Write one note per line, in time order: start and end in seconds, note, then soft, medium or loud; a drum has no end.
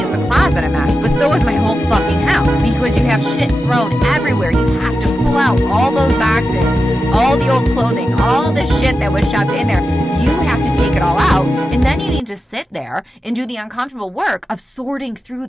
0.00 0.34 D#3 medium
0.00 0.20 F#3 medium
0.00 0.39 F#3 medium
0.00 0.40 B3 medium
0.00 0.35 C#4 medium
0.00 0.20 D#4 loud
0.00 0.37 D#4 medium
0.00 0.33 F#4 medium
0.00 0.34 F#4 medium
0.00 0.39 G#4 medium
0.00 0.20 A#4 loud
0.00 0.34 A#4 medium
0.00 0.40 A#4 loud
0.00 0.39 C#5 medium
0.00 0.39 D#5 medium
0.00 0.33 F#5 loud
0.09 0.24 G#2 medium
0.09 0.26 F#3 medium
0.09 0.24 A#3 medium
0.09 0.23 D#4 medium
0.09 0.23 F#4 medium
0.09 0.35 B4 medium
0.09 open hi-hat medium
0.09 tambourine medium
0.24 0.36 C2 medium
0.24 muted clean electric guitar stroke soft
0.24 closed hi-hat soft
0.36 0.59 C#2 loud
0.36 4.50 C#3 medium
0.36 0.61 E3 medium
0.36 0.77 E3 medium
0.36 4.50 E3 medium
0.36 0.47 G#3 medium
0.36 0.61 B3 medium
0.36 12.20 B3 medium
0.36 0.77 C#4 medium
0.36 0.61 D#4 medium
0.36 0.78 D#4 medium
0.36 0.47 E4 medium
0.36 0.61 G#4 loud
0.36 3.46 G#4 medium
0.36 0.46 B4 loud
0.36 0.78 B4 loud
0.36 4.50 D#5 medium
0.36 3.46 G#5 loud
0.36 kick loud
0.36 closed hi-hat medium
0.36 tambourine medium
0.50 kick medium
0.50 closed hi-hat soft
0.50 tambourine soft
0.62 0.86 C#2 loud
0.62 muted clean electric guitar stroke soft
0.62 closed hi-hat medium
0.62 tambourine medium
0.76 0.88 E3 medium
0.76 0.88 B3 medium
0.76 0.88 D#4 medium
0.76 0.87 G#4 medium
0.76 closed hi-hat soft
0.88 1.67 E3 medium
0.88 1.67 C#4 medium
0.88 1.67 D#4 medium
0.88 1.67 B4 loud
0.88 muted fingered electric bass stroke soft
0.88 kick loud
0.88 snare loud
0.88 tambourine medium
1.03 1.14 C#3 loud
1.03 1.14 E3 medium
1.03 1.15 B3 medium
1.03 1.15 D#4 medium
1.03 1.16 G#4 medium
1.03 closed hi-hat soft
1.15 1.25 G#3 medium
1.15 1.25 E4 medium
1.15 1.25 B4 medium
1.15 muted clean electric guitar stroke soft
1.15 closed hi-hat medium
1.15 tambourine medium
1.28 1.40 B2 medium
1.28 muted clean electric guitar stroke soft
1.28 closed hi-hat soft
1.41 muted clean electric guitar stroke soft
1.41 kick loud
1.41 closed hi-hat medium
1.41 tambourine medium
1.54 1.66 F#2 medium
1.54 muted clean electric guitar stroke soft
1.54 closed hi-hat soft
1.54 tambourine soft
1.66 1.83 E3 medium
1.66 1.82 B3 medium
1.66 1.82 D#4 medium
1.66 1.81 G#4 loud
1.66 closed hi-hat medium
1.66 tambourine soft
1.82 1.92 E2 medium
1.82 muted clean electric guitar stroke soft
1.82 closed hi-hat soft
1.93 2.10 G#3 medium
1.93 2.10 E4 medium
1.93 2.10 B4 loud
1.93 muted clean electric guitar stroke soft
1.93 kick loud
1.93 snare loud
1.93 tambourine loud
2.06 2.18 E2 loud
2.06 2.18 E3 medium
2.06 2.19 B3 medium
2.06 2.19 D#4 medium
2.06 2.19 G#4 medium
2.06 closed hi-hat soft
2.18 2.32 B1 medium
2.18 2.32 E3 medium
2.18 2.33 D#4 medium
2.18 2.33 G#4 medium
2.18 open hi-hat medium
2.18 tambourine medium
2.34 2.45 C2 medium
2.34 muted clean electric guitar stroke soft
2.34 closed hi-hat soft
2.44 2.79 C#2 loud
2.44 2.85 E3 loud
2.44 2.69 E3 medium
2.44 2.55 G#3 medium
2.44 2.70 B3 medium
2.44 2.85 C#4 medium
2.44 2.86 D#4 medium
2.44 2.70 D#4 medium
2.44 2.55 E4 loud
2.44 2.70 G#4 medium
2.44 2.86 B4 medium
2.44 2.55 B4 loud
2.44 kick loud
2.44 closed hi-hat medium
2.44 tambourine medium
2.59 kick medium
2.59 closed hi-hat soft
2.59 tambourine soft
2.72 closed hi-hat medium
2.72 tambourine medium
2.85 2.97 C#2 loud
2.85 2.97 E3 medium
2.85 2.97 B3 medium
2.85 2.97 D#4 medium
2.85 2.97 G#4 medium
2.85 closed hi-hat medium
2.85 tambourine soft
2.96 3.19 C#3 loud
2.96 3.74 E3 medium
2.96 3.75 C#4 medium
2.96 3.75 D#4 medium
2.96 3.75 B4 medium
2.96 muted clean electric guitar stroke soft
2.96 kick loud
2.96 snare loud
2.96 tambourine medium
3.12 3.23 E3 medium
3.12 3.23 B3 medium
3.12 3.23 D#4 medium
3.12 3.23 G#4 medium
3.12 closed hi-hat soft
3.23 3.33 G#3 medium
3.23 3.33 E4 medium
3.23 3.33 B4 medium
3.23 closed hi-hat medium
3.23 tambourine medium
3.36 3.48 B2 medium
3.36 muted clean electric guitar stroke soft
3.36 closed hi-hat soft
3.49 4.52 B4 medium
3.49 4.52 B5 medium
3.49 muted clean electric guitar stroke soft
3.49 muted fingered electric bass stroke soft
3.49 kick loud
3.49 closed hi-hat medium
3.49 tambourine medium
3.63 3.74 C#3 medium
3.63 muted clean electric guitar stroke soft
3.63 closed hi-hat soft
3.63 tambourine soft
3.74 3.90 E3 medium
3.74 3.88 B3 medium
3.74 3.88 D#4 medium
3.74 3.88 G#4 medium
3.74 closed hi-hat medium
3.74 tambourine soft
3.89 4.00 B2 loud
3.89 muted clean electric guitar stroke soft
3.89 closed hi-hat soft
3.89 tambourine soft
4.00 4.14 C#3 loud
4.00 4.36 G#3 medium
4.00 4.36 E4 medium
4.00 4.37 B4 loud
4.00 muted clean electric guitar stroke soft
4.00 kick loud
4.00 snare loud
4.00 tambourine loud
4.15 4.26 E3 soft
4.15 4.26 B3 medium
4.15 4.26 D#4 medium
4.15 4.26 G#4 soft
4.15 closed hi-hat soft
4.26 4.40 G#2 medium
4.26 4.43 E3 medium
4.26 4.41 B3 medium
4.26 4.40 D#4 medium
4.26 4.40 G#4 medium
4.26 open hi-hat medium
4.26 tambourine medium
4.41 4.52 A#1 medium
4.41 muted clean electric guitar stroke soft
4.41 closed hi-hat soft
4.52 4.75 B1 loud
4.52 8.66 D#3 medium
4.52 4.93 F#3 medium
4.52 4.63 F#3 medium
4.52 4.77 A#3 medium
4.52 4.94 B3 medium
4.52 4.94 D#4 medium
4.52 4.63 D#4 medium
4.52 4.78 D#4 medium
4.52 4.78 F#4 medium
4.52 8.66 F#4 medium
4.52 4.61 G#4 medium
4.52 8.66 A#4 medium
4.52 4.63 A#4 loud
4.52 4.78 A#4 medium
4.52 8.66 A#5 medium
4.52 kick loud
4.52 closed hi-hat medium
4.52 tambourine medium
4.60 4.97 A#4 loud
4.67 kick medium
4.67 closed hi-hat soft
4.78 5.02 B1 medium
4.78 muted clean electric guitar stroke soft
4.78 closed hi-hat medium
4.78 tambourine medium
4.93 5.03 A#3 medium
4.93 5.03 D#4 medium
4.93 5.04 F#4 medium
4.93 5.03 A#4 medium
4.93 closed hi-hat medium
4.93 tambourine soft
5.04 5.83 F#3 medium
5.04 5.83 B3 medium
5.04 5.83 D#4 medium
5.04 5.84 A#4 loud
5.04 muted fingered electric bass stroke soft
5.04 kick loud
5.04 snare loud
5.04 tambourine medium
5.18 5.30 B2 loud
5.18 5.29 A#3 medium
5.18 5.29 D#4 medium
5.18 5.29 F#4 medium
5.18 5.30 A#4 medium
5.18 closed hi-hat soft
5.31 5.41 F#3 medium
5.31 5.41 D#4 medium
5.31 5.41 A#4 medium
5.31 closed hi-hat medium
5.31 tambourine medium
5.44 5.56 A#2 medium
5.44 muted clean electric guitar stroke medium
5.44 closed hi-hat soft
5.55 muted clean electric guitar stroke soft
5.55 kick loud
5.55 closed hi-hat medium
5.55 tambourine medium
5.70 5.82 F#2 medium
5.70 muted clean electric guitar stroke soft
5.70 closed hi-hat soft
5.70 tambourine soft
5.81 5.98 A#3 medium
5.81 5.96 D#4 medium
5.81 5.95 F#4 medium
5.81 5.95 A#4 loud
5.81 closed hi-hat medium
5.81 tambourine medium
5.96 6.08 D#2 medium
5.96 muted clean electric guitar stroke medium
5.96 closed hi-hat soft
6.08 6.27 F#3 medium
6.08 6.25 A#3 medium
6.08 6.24 D#4 medium
6.08 6.27 D#4 medium
6.08 6.23 F#4 medium
6.08 6.23 A#4 medium
6.08 6.27 A#4 loud
6.08 kick loud
6.08 snare loud
6.08 tambourine loud
6.24 6.34 D#2 medium
6.24 muted clean electric guitar stroke soft
6.24 closed hi-hat soft
6.35 6.48 A1 medium
6.35 muted clean electric guitar stroke soft
6.35 open hi-hat medium
6.35 tambourine medium
6.49 6.62 A#1 medium
6.49 6.59 A#3 medium
6.49 6.60 D#4 medium
6.49 6.60 F#4 medium
6.49 6.60 A#4 medium
6.49 closed hi-hat soft
6.60 6.96 B1 loud
6.60 7.02 F#3 loud
6.60 6.71 F#3 medium
6.60 6.85 A#3 medium
6.60 7.02 B3 medium
6.60 6.86 D#4 medium
6.60 7.02 D#4 medium
6.60 6.71 D#4 medium
6.60 6.86 F#4 medium
6.60 6.86 A#4 medium
6.60 6.71 A#4 medium
6.60 7.03 A#4 medium
6.60 kick loud
6.60 closed hi-hat medium
6.60 tambourine medium
6.77 kick medium
6.77 closed hi-hat soft
6.77 tambourine soft
6.89 closed hi-hat medium
6.89 tambourine medium
7.02 7.12 B1 medium
7.02 7.12 A#3 medium
7.02 7.12 D#4 medium
7.02 7.12 F#4 medium
7.02 7.12 A#4 medium
7.02 closed hi-hat soft
7.13 7.91 F#3 medium
7.13 7.91 B3 medium
7.13 7.91 D#4 medium
7.13 7.92 A#4 loud
7.13 kick loud
7.13 snare loud
7.13 tambourine medium
7.27 7.38 B1 medium
7.27 7.37 A#3 medium
7.27 7.37 D#4 medium
7.27 7.38 F#4 medium
7.27 7.38 A#4 medium
7.27 closed hi-hat soft
7.39 7.62 B2 loud
7.39 7.49 F#3 medium
7.39 7.49 D#4 medium
7.39 7.49 A#4 medium
7.39 muted clean electric guitar stroke soft
7.39 closed hi-hat medium
7.39 tambourine medium
7.53 muted clean electric guitar stroke medium
7.53 closed hi-hat soft
7.66 muted clean electric guitar stroke soft
7.66 muted fingered electric bass stroke soft
7.66 kick loud
7.66 closed hi-hat medium
7.66 tambourine medium
7.80 7.90 B2 medium
7.80 muted clean electric guitar stroke soft
7.80 closed hi-hat soft
7.80 tambourine soft
7.91 8.07 A#3 medium
7.91 8.06 D#4 medium
7.91 8.05 F#4 medium
7.91 8.05 A#4 medium
7.91 8.16 B4 medium
7.91 closed hi-hat medium
7.91 tambourine soft
8.06 8.16 A#2 medium
8.06 muted clean electric guitar stroke medium
8.06 closed hi-hat soft
8.06 tambourine soft
8.16 8.31 B2 loud
8.16 8.35 F#3 medium
8.16 8.35 D#4 medium
8.16 8.35 A#4 loud
8.16 8.42 D#5 medium
8.16 muted clean electric guitar stroke medium
8.16 kick loud
8.16 snare loud
8.16 tambourine loud
8.31 8.42 A#3 soft
8.31 8.42 D#4 medium
8.31 8.42 F#4 medium
8.31 8.42 A#4 medium
8.31 closed hi-hat soft
8.43 8.57 G#2 medium
8.43 8.59 A#3 medium
8.43 8.58 D#4 medium
8.43 8.58 F#4 medium
8.43 8.57 A#4 medium
8.43 8.68 F#5 medium
8.43 open hi-hat medium
8.43 tambourine medium
8.58 8.68 C2 medium
8.58 muted clean electric guitar stroke medium
8.58 closed hi-hat soft
8.69 8.92 C#2 loud
8.69 12.20 C#3 medium
8.69 9.10 E3 medium
8.69 8.94 E3 loud
8.69 12.20 E3 medium
8.69 8.80 G#3 medium
8.69 8.94 B3 medium
8.69 9.11 C#4 medium
8.69 12.20 D#4 medium
8.69 8.94 D#4 medium
8.69 9.11 D#4 medium
8.69 8.79 E4 loud
8.69 12.20 G#4 medium
8.69 8.95 G#4 medium
8.69 8.79 B4 loud
8.69 9.11 B4 loud
8.69 12.20 G#5 medium
8.69 kick loud
8.69 closed hi-hat medium
8.69 tambourine medium
8.85 kick medium
8.85 closed hi-hat soft
8.85 tambourine soft
8.96 9.18 C#2 medium
8.96 muted clean electric guitar stroke soft
8.96 closed hi-hat medium
8.96 tambourine medium
9.10 9.20 E3 medium
9.10 9.21 B3 medium
9.10 9.20 D#4 medium
9.10 9.20 G#4 medium
9.10 closed hi-hat medium
9.21 9.99 E3 medium
9.21 10.00 C#4 medium
9.21 10.00 D#4 medium
9.21 10.00 A#4 loud
9.21 muted clean electric guitar stroke soft
9.21 muted fingered electric bass stroke soft
9.21 kick loud
9.21 snare loud
9.21 tambourine medium
9.36 9.47 C#3 medium
9.36 9.46 E3 medium
9.36 9.46 B3 medium
9.36 9.47 D#4 medium
9.36 9.47 G#4 medium
9.36 closed hi-hat soft
9.47 9.57 G#3 medium
9.47 9.57 E4 medium
9.47 9.57 B4 medium
9.47 muted clean electric guitar stroke soft
9.47 closed hi-hat medium
9.47 tambourine medium
9.62 9.72 G#2 medium
9.62 muted clean electric guitar stroke soft
9.62 closed hi-hat soft
9.73 muted clean electric guitar stroke soft
9.73 kick loud
9.73 closed hi-hat medium
9.73 tambourine medium
9.88 9.98 E2 medium
9.88 muted clean electric guitar stroke soft
9.88 closed hi-hat soft
10.00 10.16 E3 medium
10.00 10.15 B3 medium
10.00 10.15 D#4 loud
10.00 10.14 G#4 loud
10.00 closed hi-hat medium
10.00 tambourine medium
10.15 10.24 D#2 medium
10.15 closed hi-hat soft
10.25 10.43 G#3 medium
10.25 10.43 E4 medium
10.25 10.43 B4 medium
10.25 muted clean electric guitar stroke medium
10.25 kick loud
10.25 snare loud
10.25 tambourine loud
10.40 10.50 D#2 medium
10.40 10.50 E3 soft
10.40 10.51 B3 medium
10.40 10.51 D#4 medium
10.40 10.50 G#4 medium
10.40 closed hi-hat soft
10.52 10.64 B1 loud
10.52 10.68 E3 medium
10.52 10.67 B3 medium
10.52 10.67 D#4 medium
10.52 10.66 G#4 medium
10.52 open hi-hat medium
10.52 tambourine medium
10.67 10.79 C2 loud
10.67 muted clean electric guitar stroke medium
10.67 closed hi-hat medium
10.77 11.12 C#2 loud
10.77 11.18 E3 medium
10.77 11.02 E3 medium
10.77 10.87 G#3 medium
10.77 11.03 B3 medium
10.77 11.18 C#4 medium
10.77 11.18 D#4 medium
10.77 11.03 D#4 medium
10.77 10.87 E4 medium
10.77 11.03 G#4 loud
10.77 10.85 A#4 medium
10.77 10.87 B4 loud
10.77 kick loud
10.77 closed hi-hat medium
10.77 tambourine medium
10.85 11.22 B4 loud
10.93 kick medium
10.93 closed hi-hat soft
10.93 tambourine soft
11.04 muted clean electric guitar stroke soft
11.04 closed hi-hat medium
11.04 tambourine medium
11.18 11.28 C#2 medium
11.18 11.29 E3 medium
11.18 11.28 B3 medium
11.18 11.28 D#4 medium
11.18 11.28 G#4 medium
11.18 closed hi-hat soft
11.18 tambourine soft
11.29 11.52 C#3 loud
11.29 12.07 E3 medium
11.29 12.07 C#4 medium
11.29 12.08 D#4 medium
11.29 12.08 B4 medium
11.29 kick loud
11.29 snare loud
11.29 tambourine medium
11.45 11.56 E3 medium
11.45 11.56 B3 medium
11.45 11.56 D#4 medium
11.45 11.56 G#4 medium
11.45 closed hi-hat soft
11.56 11.65 G#3 medium
11.56 11.65 E4 medium
11.56 11.65 B4 medium
11.56 closed hi-hat medium
11.56 tambourine medium
11.70 11.80 C#2 medium
11.70 muted clean electric guitar stroke medium
11.70 closed hi-hat soft
11.82 11.94 D#2 medium
11.82 muted clean electric guitar stroke soft
11.82 kick loud
11.82 snare medium
11.82 tambourine medium
11.96 muted clean electric guitar stroke soft
11.96 snare medium
11.96 tambourine soft
12.08 12.20 C#2 medium
12.08 12.20 E3 medium
12.08 12.20 B3 medium
12.08 12.20 D#4 medium
12.08 12.20 G#4 medium
12.08 high tom medium
12.08 tambourine medium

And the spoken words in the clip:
is the closet a mess, but so is my whole fucking house because you have shit thrown everywhere. You have to pull out all those boxes, all the old clothing, all the shit that was shoved in there. You have to take it all out. And then you need to sit there and do the uncomfortable work of sorting through